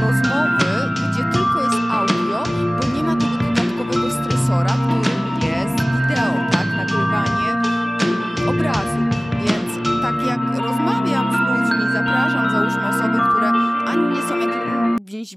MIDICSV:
0, 0, Header, 1, 5, 480
1, 0, Start_track
1, 0, Tempo, 739827
1, 873, Time_signature, 4, 2, 24, 8
1, 9718, End_track
2, 0, Start_track
2, 0, Title_t, "Glockenspiel"
2, 0, Program_c, 0, 9
2, 0, Note_on_c, 0, 91, 104
2, 158, Note_on_c, 0, 89, 100
2, 161, Note_off_c, 0, 91, 0
2, 397, Note_on_c, 0, 88, 91
2, 402, Note_off_c, 0, 89, 0
2, 880, Note_on_c, 0, 86, 81
2, 889, Note_off_c, 0, 88, 0
2, 1811, Note_off_c, 0, 86, 0
2, 2570, Note_on_c, 0, 88, 94
2, 3763, Note_on_c, 0, 91, 97
2, 3797, Note_off_c, 0, 88, 0
2, 4234, Note_off_c, 0, 91, 0
2, 4242, Note_on_c, 0, 91, 109
2, 4484, Note_on_c, 0, 86, 80
2, 4485, Note_off_c, 0, 91, 0
2, 5412, Note_off_c, 0, 86, 0
2, 6397, Note_on_c, 0, 88, 99
2, 7356, Note_on_c, 0, 89, 86
2, 7381, Note_off_c, 0, 88, 0
2, 7599, Note_off_c, 0, 89, 0
2, 7600, Note_on_c, 0, 91, 120
2, 7837, Note_on_c, 0, 89, 101
2, 7841, Note_off_c, 0, 91, 0
2, 8026, Note_off_c, 0, 89, 0
2, 8034, Note_on_c, 0, 89, 64
2, 8071, Note_off_c, 0, 89, 0
2, 8075, Note_on_c, 0, 88, 88
2, 8557, Note_on_c, 0, 86, 80
2, 8565, Note_off_c, 0, 88, 0
2, 9484, Note_off_c, 0, 86, 0
2, 9718, End_track
3, 0, Start_track
3, 0, Title_t, "Clean electric guitar"
3, 0, Program_c, 1, 27
3, 0, Note_on_c, 1, 48, 87
3, 0, Note_on_c, 1, 55, 62
3, 0, Note_on_c, 1, 64, 64
3, 0, Note_on_c, 1, 67, 60
3, 53, Note_on_c, 1, 58, 55
3, 153, Note_off_c, 1, 67, 0
3, 160, Note_on_c, 1, 67, 62
3, 283, Note_off_c, 1, 64, 0
3, 291, Note_on_c, 1, 64, 69
3, 389, Note_off_c, 1, 55, 0
3, 397, Note_on_c, 1, 55, 68
3, 521, Note_off_c, 1, 67, 0
3, 529, Note_on_c, 1, 67, 65
3, 633, Note_off_c, 1, 64, 0
3, 641, Note_on_c, 1, 64, 57
3, 766, Note_off_c, 1, 58, 0
3, 769, Note_on_c, 1, 58, 56
3, 927, Note_off_c, 1, 48, 0
3, 928, Note_off_c, 1, 55, 0
3, 928, Note_off_c, 1, 67, 0
3, 930, Note_off_c, 1, 64, 0
3, 1009, Note_off_c, 1, 58, 0
3, 1011, Note_on_c, 1, 58, 62
3, 1115, Note_on_c, 1, 69, 69
3, 1249, Note_on_c, 1, 62, 56
3, 1353, Note_on_c, 1, 53, 69
3, 1480, Note_off_c, 1, 69, 0
3, 1488, Note_on_c, 1, 69, 68
3, 1591, Note_off_c, 1, 62, 0
3, 1598, Note_on_c, 1, 62, 59
3, 1727, Note_off_c, 1, 58, 0
3, 1729, Note_on_c, 1, 58, 57
3, 1838, Note_on_c, 1, 46, 79
3, 1968, Note_off_c, 1, 58, 0
3, 1971, Note_on_c, 1, 58, 63
3, 2073, Note_off_c, 1, 69, 0
3, 2081, Note_on_c, 1, 69, 63
3, 2203, Note_off_c, 1, 62, 0
3, 2210, Note_on_c, 1, 62, 68
3, 2309, Note_off_c, 1, 53, 0
3, 2317, Note_on_c, 1, 53, 73
3, 2440, Note_off_c, 1, 69, 0
3, 2448, Note_on_c, 1, 69, 64
3, 2549, Note_off_c, 1, 62, 0
3, 2557, Note_on_c, 1, 62, 53
3, 2684, Note_off_c, 1, 58, 0
3, 2687, Note_on_c, 1, 58, 61
3, 2793, Note_on_c, 1, 48, 85
3, 2848, Note_off_c, 1, 53, 0
3, 2848, Note_off_c, 1, 62, 0
3, 2848, Note_off_c, 1, 69, 0
3, 2849, Note_off_c, 1, 46, 0
3, 2923, Note_off_c, 1, 58, 0
3, 2926, Note_on_c, 1, 58, 60
3, 3033, Note_on_c, 1, 70, 61
3, 3170, Note_on_c, 1, 64, 56
3, 3279, Note_on_c, 1, 55, 64
3, 3405, Note_off_c, 1, 70, 0
3, 3408, Note_on_c, 1, 70, 69
3, 3508, Note_off_c, 1, 64, 0
3, 3516, Note_on_c, 1, 64, 66
3, 3644, Note_off_c, 1, 58, 0
3, 3647, Note_on_c, 1, 58, 64
3, 3749, Note_off_c, 1, 48, 0
3, 3757, Note_on_c, 1, 48, 83
3, 3885, Note_off_c, 1, 58, 0
3, 3888, Note_on_c, 1, 58, 62
3, 3990, Note_off_c, 1, 70, 0
3, 3993, Note_on_c, 1, 70, 55
3, 4117, Note_off_c, 1, 64, 0
3, 4124, Note_on_c, 1, 64, 69
3, 4225, Note_off_c, 1, 55, 0
3, 4233, Note_on_c, 1, 55, 72
3, 4361, Note_off_c, 1, 70, 0
3, 4364, Note_on_c, 1, 70, 71
3, 4468, Note_off_c, 1, 64, 0
3, 4475, Note_on_c, 1, 64, 59
3, 4600, Note_off_c, 1, 58, 0
3, 4603, Note_on_c, 1, 58, 58
3, 4766, Note_off_c, 1, 55, 0
3, 4767, Note_off_c, 1, 48, 0
3, 4767, Note_off_c, 1, 64, 0
3, 4840, Note_off_c, 1, 58, 0
3, 4842, Note_on_c, 1, 58, 68
3, 4949, Note_off_c, 1, 70, 0
3, 4952, Note_on_c, 1, 69, 64
3, 5085, Note_on_c, 1, 62, 49
3, 5191, Note_on_c, 1, 53, 62
3, 5314, Note_off_c, 1, 69, 0
3, 5322, Note_on_c, 1, 69, 65
3, 5424, Note_off_c, 1, 62, 0
3, 5432, Note_on_c, 1, 62, 69
3, 5562, Note_off_c, 1, 58, 0
3, 5565, Note_on_c, 1, 58, 64
3, 5673, Note_on_c, 1, 46, 87
3, 5803, Note_off_c, 1, 58, 0
3, 5806, Note_on_c, 1, 58, 60
3, 5907, Note_off_c, 1, 69, 0
3, 5915, Note_on_c, 1, 69, 58
3, 6038, Note_off_c, 1, 62, 0
3, 6046, Note_on_c, 1, 62, 61
3, 6144, Note_off_c, 1, 53, 0
3, 6152, Note_on_c, 1, 53, 68
3, 6276, Note_off_c, 1, 69, 0
3, 6284, Note_on_c, 1, 69, 60
3, 6380, Note_off_c, 1, 62, 0
3, 6388, Note_on_c, 1, 62, 56
3, 6520, Note_off_c, 1, 58, 0
3, 6522, Note_on_c, 1, 58, 58
3, 6629, Note_on_c, 1, 48, 85
3, 6682, Note_off_c, 1, 62, 0
3, 6684, Note_off_c, 1, 46, 0
3, 6684, Note_off_c, 1, 53, 0
3, 6684, Note_off_c, 1, 69, 0
3, 6754, Note_off_c, 1, 58, 0
3, 6757, Note_on_c, 1, 58, 62
3, 6869, Note_on_c, 1, 70, 72
3, 6998, Note_on_c, 1, 64, 49
3, 7103, Note_on_c, 1, 55, 68
3, 7238, Note_off_c, 1, 70, 0
3, 7240, Note_on_c, 1, 70, 67
3, 7339, Note_off_c, 1, 64, 0
3, 7347, Note_on_c, 1, 64, 67
3, 7478, Note_off_c, 1, 58, 0
3, 7481, Note_on_c, 1, 58, 64
3, 7574, Note_off_c, 1, 48, 0
3, 7582, Note_on_c, 1, 48, 84
3, 7713, Note_off_c, 1, 58, 0
3, 7715, Note_on_c, 1, 58, 61
3, 7822, Note_off_c, 1, 70, 0
3, 7825, Note_on_c, 1, 70, 68
3, 7947, Note_off_c, 1, 64, 0
3, 7955, Note_on_c, 1, 64, 66
3, 8055, Note_off_c, 1, 55, 0
3, 8062, Note_on_c, 1, 55, 65
3, 8195, Note_off_c, 1, 70, 0
3, 8197, Note_on_c, 1, 70, 67
3, 8302, Note_off_c, 1, 64, 0
3, 8309, Note_on_c, 1, 64, 59
3, 8434, Note_off_c, 1, 58, 0
3, 8436, Note_on_c, 1, 58, 61
3, 8544, Note_on_c, 1, 46, 86
3, 8596, Note_off_c, 1, 48, 0
3, 8597, Note_off_c, 1, 55, 0
3, 8601, Note_off_c, 1, 64, 0
3, 8672, Note_off_c, 1, 58, 0
3, 8675, Note_on_c, 1, 58, 63
3, 8781, Note_off_c, 1, 70, 0
3, 8784, Note_on_c, 1, 69, 65
3, 8915, Note_on_c, 1, 62, 52
3, 9020, Note_on_c, 1, 53, 75
3, 9145, Note_off_c, 1, 69, 0
3, 9153, Note_on_c, 1, 69, 68
3, 9256, Note_off_c, 1, 62, 0
3, 9263, Note_on_c, 1, 62, 60
3, 9391, Note_off_c, 1, 58, 0
3, 9393, Note_on_c, 1, 58, 57
3, 9496, Note_off_c, 1, 46, 0
3, 9504, Note_on_c, 1, 46, 89
3, 9628, Note_off_c, 1, 58, 0
3, 9630, Note_on_c, 1, 58, 64
3, 9718, Note_off_c, 1, 46, 0
3, 9718, Note_off_c, 1, 53, 0
3, 9718, Note_off_c, 1, 58, 0
3, 9718, Note_off_c, 1, 62, 0
3, 9718, Note_off_c, 1, 69, 0
3, 9718, End_track
4, 0, Start_track
4, 0, Title_t, "Fingered electric bass"
4, 0, Program_c, 2, 33
4, 0, Note_on_c, 2, 36, 84
4, 103, Note_off_c, 2, 36, 0
4, 151, Note_on_c, 2, 34, 81
4, 343, Note_off_c, 2, 34, 0
4, 391, Note_on_c, 2, 33, 92
4, 583, Note_off_c, 2, 33, 0
4, 631, Note_on_c, 2, 33, 88
4, 824, Note_off_c, 2, 33, 0
4, 870, Note_on_c, 2, 34, 107
4, 1566, Note_off_c, 2, 34, 0
4, 1590, Note_on_c, 2, 33, 98
4, 1784, Note_off_c, 2, 33, 0
4, 1831, Note_on_c, 2, 38, 95
4, 2024, Note_off_c, 2, 38, 0
4, 2070, Note_on_c, 2, 34, 83
4, 2264, Note_off_c, 2, 34, 0
4, 2315, Note_on_c, 2, 34, 90
4, 2506, Note_off_c, 2, 34, 0
4, 2550, Note_on_c, 2, 38, 99
4, 2744, Note_off_c, 2, 38, 0
4, 2792, Note_on_c, 2, 36, 99
4, 3487, Note_off_c, 2, 36, 0
4, 3511, Note_on_c, 2, 38, 103
4, 3704, Note_off_c, 2, 38, 0
4, 3752, Note_on_c, 2, 36, 84
4, 3945, Note_off_c, 2, 36, 0
4, 3992, Note_on_c, 2, 34, 89
4, 4185, Note_off_c, 2, 34, 0
4, 4231, Note_on_c, 2, 33, 101
4, 4424, Note_off_c, 2, 33, 0
4, 4474, Note_on_c, 2, 33, 99
4, 4666, Note_off_c, 2, 33, 0
4, 4713, Note_on_c, 2, 34, 98
4, 5406, Note_off_c, 2, 34, 0
4, 5431, Note_on_c, 2, 33, 96
4, 5623, Note_off_c, 2, 33, 0
4, 5673, Note_on_c, 2, 38, 95
4, 5864, Note_off_c, 2, 38, 0
4, 5912, Note_on_c, 2, 34, 83
4, 6104, Note_off_c, 2, 34, 0
4, 6151, Note_on_c, 2, 34, 94
4, 6343, Note_off_c, 2, 34, 0
4, 6392, Note_on_c, 2, 38, 93
4, 6583, Note_off_c, 2, 38, 0
4, 9718, End_track
5, 0, Start_track
5, 0, Title_t, "Drums"
5, 155, Note_on_c, 9, 42, 65
5, 220, Note_off_c, 9, 42, 0
5, 391, Note_on_c, 9, 39, 77
5, 391, Note_on_c, 9, 42, 77
5, 397, Note_on_c, 9, 38, 123
5, 455, Note_off_c, 9, 42, 0
5, 456, Note_off_c, 9, 39, 0
5, 462, Note_off_c, 9, 38, 0
5, 624, Note_on_c, 9, 42, 83
5, 689, Note_off_c, 9, 42, 0
5, 869, Note_on_c, 9, 42, 90
5, 871, Note_on_c, 9, 36, 101
5, 934, Note_off_c, 9, 42, 0
5, 936, Note_off_c, 9, 36, 0
5, 1116, Note_on_c, 9, 42, 79
5, 1181, Note_off_c, 9, 42, 0
5, 1249, Note_on_c, 9, 38, 31
5, 1314, Note_off_c, 9, 38, 0
5, 1349, Note_on_c, 9, 42, 82
5, 1354, Note_on_c, 9, 39, 83
5, 1361, Note_on_c, 9, 38, 111
5, 1413, Note_off_c, 9, 42, 0
5, 1419, Note_off_c, 9, 39, 0
5, 1426, Note_off_c, 9, 38, 0
5, 1589, Note_on_c, 9, 42, 81
5, 1592, Note_on_c, 9, 36, 91
5, 1654, Note_off_c, 9, 42, 0
5, 1657, Note_off_c, 9, 36, 0
5, 1828, Note_on_c, 9, 42, 87
5, 1833, Note_on_c, 9, 36, 90
5, 1893, Note_off_c, 9, 42, 0
5, 1897, Note_off_c, 9, 36, 0
5, 2079, Note_on_c, 9, 42, 59
5, 2144, Note_off_c, 9, 42, 0
5, 2208, Note_on_c, 9, 36, 101
5, 2273, Note_off_c, 9, 36, 0
5, 2313, Note_on_c, 9, 39, 83
5, 2315, Note_on_c, 9, 42, 84
5, 2321, Note_on_c, 9, 38, 112
5, 2378, Note_off_c, 9, 39, 0
5, 2379, Note_off_c, 9, 42, 0
5, 2386, Note_off_c, 9, 38, 0
5, 2546, Note_on_c, 9, 42, 81
5, 2611, Note_off_c, 9, 42, 0
5, 2792, Note_on_c, 9, 36, 114
5, 2794, Note_on_c, 9, 42, 94
5, 2857, Note_off_c, 9, 36, 0
5, 2859, Note_off_c, 9, 42, 0
5, 3038, Note_on_c, 9, 42, 77
5, 3103, Note_off_c, 9, 42, 0
5, 3172, Note_on_c, 9, 38, 32
5, 3237, Note_off_c, 9, 38, 0
5, 3271, Note_on_c, 9, 39, 78
5, 3272, Note_on_c, 9, 42, 83
5, 3284, Note_on_c, 9, 38, 116
5, 3336, Note_off_c, 9, 39, 0
5, 3337, Note_off_c, 9, 42, 0
5, 3349, Note_off_c, 9, 38, 0
5, 3511, Note_on_c, 9, 42, 68
5, 3513, Note_on_c, 9, 36, 94
5, 3576, Note_off_c, 9, 42, 0
5, 3578, Note_off_c, 9, 36, 0
5, 3748, Note_on_c, 9, 42, 80
5, 3753, Note_on_c, 9, 36, 87
5, 3813, Note_off_c, 9, 42, 0
5, 3818, Note_off_c, 9, 36, 0
5, 3997, Note_on_c, 9, 42, 65
5, 4062, Note_off_c, 9, 42, 0
5, 4233, Note_on_c, 9, 39, 80
5, 4234, Note_on_c, 9, 42, 83
5, 4241, Note_on_c, 9, 38, 112
5, 4298, Note_off_c, 9, 39, 0
5, 4299, Note_off_c, 9, 42, 0
5, 4306, Note_off_c, 9, 38, 0
5, 4466, Note_on_c, 9, 42, 86
5, 4531, Note_off_c, 9, 42, 0
5, 4712, Note_on_c, 9, 36, 107
5, 4712, Note_on_c, 9, 42, 82
5, 4777, Note_off_c, 9, 36, 0
5, 4777, Note_off_c, 9, 42, 0
5, 4957, Note_on_c, 9, 42, 66
5, 5022, Note_off_c, 9, 42, 0
5, 5190, Note_on_c, 9, 42, 85
5, 5192, Note_on_c, 9, 39, 83
5, 5202, Note_on_c, 9, 38, 127
5, 5255, Note_off_c, 9, 42, 0
5, 5257, Note_off_c, 9, 39, 0
5, 5267, Note_off_c, 9, 38, 0
5, 5430, Note_on_c, 9, 42, 78
5, 5433, Note_on_c, 9, 36, 100
5, 5494, Note_off_c, 9, 42, 0
5, 5498, Note_off_c, 9, 36, 0
5, 5669, Note_on_c, 9, 42, 91
5, 5674, Note_on_c, 9, 36, 81
5, 5734, Note_off_c, 9, 42, 0
5, 5738, Note_off_c, 9, 36, 0
5, 5912, Note_on_c, 9, 36, 85
5, 5919, Note_on_c, 9, 42, 58
5, 5977, Note_off_c, 9, 36, 0
5, 5983, Note_off_c, 9, 42, 0
5, 6049, Note_on_c, 9, 36, 97
5, 6113, Note_off_c, 9, 36, 0
5, 6150, Note_on_c, 9, 39, 76
5, 6153, Note_on_c, 9, 42, 73
5, 6159, Note_on_c, 9, 38, 112
5, 6215, Note_off_c, 9, 39, 0
5, 6218, Note_off_c, 9, 42, 0
5, 6224, Note_off_c, 9, 38, 0
5, 6389, Note_on_c, 9, 42, 77
5, 6454, Note_off_c, 9, 42, 0
5, 9718, End_track
0, 0, End_of_file